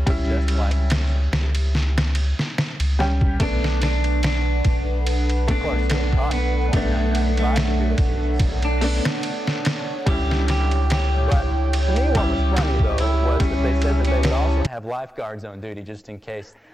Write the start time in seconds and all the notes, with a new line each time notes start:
Already playing: G3 C#4 E4
0.06 C#2 G3 C#4 E4, kick, ride
0.48 ride
0.71 ride
0.90 snare, ride
1.32 C#2, snare
1.55 ride
1.75 snare
1.98 snare
2.15 ride
2.39 snare
2.58 snare
2.79 C#2, ride
2.99 G3 C#4 G4, snare
3.21 kick
3.40 B1 A3 B3 D4 A4 B4 F#5, kick, ride
3.64 snare
3.82 D4, snare, ride
4.04 ride
4.23 D4, snare, ride
4.64 B1, kick, ride
5.06 ride
5.30 ride
5.48 A3 B3 D4, kick, ride
5.72 B1
5.90 D4, snare, ride
6.13 kick
6.31 B3, ride
6.73 B1 A3 B3 D4 C#5, kick, ride
7.15 ride
7.37 A3, ride
7.56 snare, ride
7.98 B1, kick, ride
8.39 kick, ride
8.62 D4, ride
8.81 A3 B3 D4, open hi-hat
9.05 snare
9.23 ride
9.47 snare
9.65 snare, ride
10.06 C#2 G3 C#4 E4 G4 G5, kick, ride
10.31 snare
10.48 G4, snare, ride
10.71 ride
10.90 G4, snare, ride
11.32 C#2, kick, ride
11.73 ride
11.96 ride
12.15 G3 C#4 E4 G4, kick, ride
12.37 C#2
12.57 G4, snare, ride
12.79 kick
12.98 E4, ride
13.40 C#2 G3 C#4 E4 A5, kick, ride
13.82 ride
14.05 C#4, ride
14.23 snare, ride